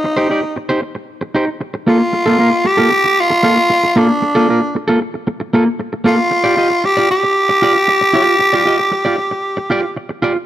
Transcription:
X:1
M:4/4
L:1/16
Q:1/4=115
K:Eblyd
V:1 name="Clean electric guitar"
z [EGc] [EGd] z2 [EGc] z4 [EGc] z3 [B,FA] z | z [B,FA] [B,FB] z2 [B,FA] z4 [B,FA] z3 [B,FA] z | z [B,FA] [B,FB] z2 [B,FA] z4 [B,FA] z3 [B,FA] z | z [FGd] [FGe] z2 [FGd] z4 [FGd] z3 [FGd]2 |
z [FGd] [FGe] z2 [FGd] z4 [FGd] z3 [FGd] z |]
V:2 name="Tenor saxophone"
E4 z8 z2 F2- | F4 G4 F6 D2- | D4 z8 z2 F2- | F4 G2 G8- G2- |
G12 z4 |]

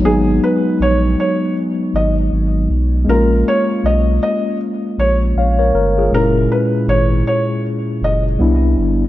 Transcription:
X:1
M:4/4
L:1/16
Q:"Swing 16ths" 1/4=79
K:A#phr
V:1 name="Felt piano"
G2 B2 c2 c2 z2 d z4 z | A2 c2 d2 d2 z2 c z4 z | A2 B2 c2 c2 z2 d z4 z |]
V:2 name="Tine electric piano"
z16 | z12 [ce] [Ac] A [EG]- | [EG] z12 z3 |]
V:3 name="Tine electric piano"
[F,G,B,D]16 | [G,A,CE]16 | [A,,G,C=E]12 [=G,B,=DE]4 |]
V:4 name="Sub bass" clef=bass
G,,,2 z2 A,,,2 z4 G,,,2 G,,,2 B,,,2 | A,,,2 z2 B,,,2 z4 A,,,2 A,,,2 =G,,,2 | F,,,2 z2 G,,,2 z4 F,,,2 =C,,2 =G,,,2 |]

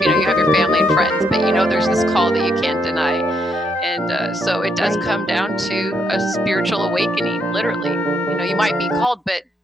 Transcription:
X:1
M:3/4
L:1/16
Q:1/4=140
K:Bb
V:1 name="Flute"
c'2 e'2 d'2 e'2 c'2 b2 | a g f2 a g f2 b2 g2 | a8- a2 z2 | b2 b2 b2 b2 b2 b2 |
b2 b2 b2 b2 b2 b2 | b2 b2 b2 b2 b2 b2 | b2 b2 b2 b2 b2 b2 |]
V:2 name="Oboe"
c2 e2 d2 e2 c2 B2 | A G F2 A G F2 B2 G2 | A8 g4 | f4 d4 c4 |
B6 e2 g2 e2 | f2 e2 d2 B2 c4 | B8 f2 a2 |]
V:3 name="Clarinet"
c4 B4 c4 | d4 c4 B4 | c4 e d c2 e d c2 | D2 D2 D2 D2 D2 D2 |
E2 E2 E2 E2 E2 E2 | D2 D2 D2 D2 D2 D2 | D2 D2 D2 D2 D2 D2 |]
V:4 name="French horn" clef=bass
E, G, B, G, E, G, B, G, E, G, z G, | A,4 A,4 B,4 | C8- C2 z2 | F,2 F,2 F,2 F,2 F,2 F,2 |
G,2 G,2 G,2 G,2 G,2 G,2 | F,2 F,2 F,2 F,2 F,2 F,2 | F,2 F,2 F,2 F,2 F,2 F,2 |]
V:5 name="Bassoon" clef=bass
E,, E,, E,, E,, E,, E,, E,, E,, E,, E,, z E,, | F,,8 G,,4 | F,,8- F,,2 z2 | B,,2 B,,2 B,,2 B,,2 B,,2 B,,2 |
B,,2 B,,2 B,,2 B,,2 B,,2 B,,2 | B,,2 B,,2 B,,2 B,,2 B,,2 B,,2 | D,2 D,2 D,2 D,2 D,2 D,2 |]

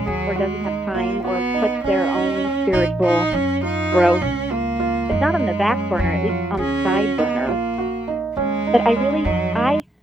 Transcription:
X:1
M:11/8
L:1/16
Q:1/4=101
K:Ebm
V:1 name="Felt piano"
A2 G2 E2 F2 G2 E2 D2 E2 D2 E2 E2 | D2 F2 F2 D2 F2 F2 E2 E2 D2 D2 F2 | A2 G2 E2 F2 G2 E2 D2 E2 D2 E2 E2 |]
V:2 name="Cello"
G,2 A,4 B,2 C4 D6 E2 E2 | D2 E4 D2 B,4 A,6 G,3 z | D4 C2 B,4 z2 A,6 G,2 A,2 |]
V:3 name="Upright bass" clef=bass
E,,6 B,,,6 E,,6 B,,,4 | G,,6 D,,6 G,,6 F,,4 | E,,6 B,,,6 E,,6 F,,4 |]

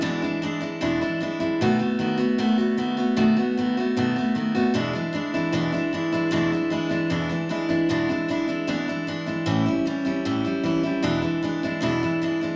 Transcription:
X:1
M:4/4
L:1/8
Q:1/4=153
K:Emix
V:1 name="Steel-string acoustic guitar"
[E,,B,,E,G,DE] [E,G,DE] [E,G,DE] [E,G,DE] [E,,B,,E,G,DE] [E,G,DE] [E,G,DE] [E,G,DE] | [B,,^D,A,B,F] [A,B,F] [D,A,B,F] [A,B,F] [B,,D,A,B,F] [A,B,F] [D,A,B,F] [A,B,F] | [B,,^D,A,B,F] [A,B,F] [D,A,B,F] [A,B,F] [B,,D,A,B,F] [A,B,F] [D,A,B,F] [A,B,F] | [E,,B,,E,G,DE] [E,G,DE] [E,G,DE] [E,G,DE] [E,,B,,E,G,DE] [E,G,DE] [E,G,DE] [E,G,DE] |
[E,,B,,E,G,DE] [E,G,DE] [E,G,DE] [E,G,DE] [E,,B,,E,G,DE] [E,G,DE] [E,G,DE] [E,G,DE] | [E,,B,,E,G,DE] [E,G,DE] [E,G,DE] [E,G,DE] [E,,B,,E,G,DE] [E,G,DE] [E,G,DE] [E,G,DE] | [A,,E,=G,CE] [G,CE] [E,G,CE] [G,CE] [A,,E,G,CE] [G,CE] [E,G,CE] [G,CE] | [E,,B,,E,G,DE] [E,G,DE] [E,G,DE] [E,G,DE] [E,,B,,E,G,DE] [E,G,DE] [E,G,DE] [E,G,DE] |]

